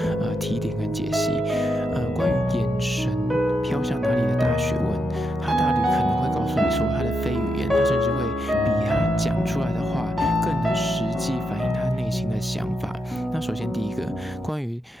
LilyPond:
<<
  \new Staff \with { instrumentName = "Grand piano" } { \time 12/8 \key gis \phrygian \tempo 4. = 54 b'4. e''8 dis''4 cis''4. b'4 cis''8 | \key b \mixolydian dis''4. gis''8 fis''4 e''4. cis''4 dis''8 | e''4. a''8 e''4 dis''4. r4. | }
  \new Staff \with { instrumentName = "Grand piano" } { \clef bass \time 12/8 \key gis \phrygian gis,,8 gis8 dis'8 gis'8 b8 dis,8 b,,8 gis8 dis'8 gis'8 b8 b,8 | \key b \mixolydian dis,8 fis8 fis'8 b8 fis8 dis8 cis,8 gis8 e'8 gis'8 cis'8 gis,8 | a,,8 fis8 <cis' fis'>8 a,,8 fis8 <c' fis'>8 b,,8 fis8 fis'8 b8 fis8 fis,8 | }
>>